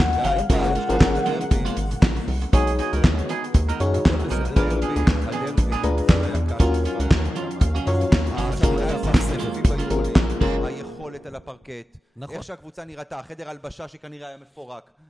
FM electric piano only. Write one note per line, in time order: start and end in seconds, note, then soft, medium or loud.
0.49 0.78 C#4 medium
0.49 0.78 F4 medium
0.49 0.78 G#4 medium
0.49 0.78 A#4 medium
0.89 0.97 C#4 medium
0.89 0.97 F4 medium
0.89 0.98 G#4 medium
0.89 0.98 A#4 loud
1.00 1.75 F3 medium
1.00 1.75 C#4 medium
1.00 1.75 G#4 medium
1.00 1.75 A#4 medium
2.53 3.28 D#4 medium
2.53 3.28 F#4 medium
2.53 3.28 G#4 medium
2.53 3.28 C#5 medium
3.80 4.37 D#4 medium
3.80 4.37 F#4 medium
3.80 4.37 G#4 medium
3.80 4.37 C#5 loud
4.56 5.31 D4 medium
4.56 5.31 F4 medium
4.56 5.31 G#4 medium
4.56 5.31 B4 loud
5.83 6.40 D4 medium
5.83 6.40 F4 medium
5.83 6.40 G#4 medium
5.83 6.40 B4 medium
5.83 6.07 A#5 medium
6.09 6.56 D5 medium
6.59 7.34 C#4 medium
6.59 7.35 F4 medium
6.59 7.35 F#4 medium
6.59 7.35 A#4 loud
7.87 8.43 C#4 medium
7.87 8.43 F4 medium
7.87 8.44 F#4 medium
7.87 8.44 C#5 loud
8.63 9.38 C#4 medium
8.63 9.38 F4 medium
8.63 9.38 G#4 medium
8.63 9.38 A#4 loud
9.90 10.40 C#4 medium
9.90 10.40 F4 medium
9.90 10.40 G#4 medium
9.90 10.40 A#4 medium
10.41 10.65 C#4 medium
10.41 10.65 F4 medium
10.41 10.65 G#4 medium
10.41 10.65 A#4 loud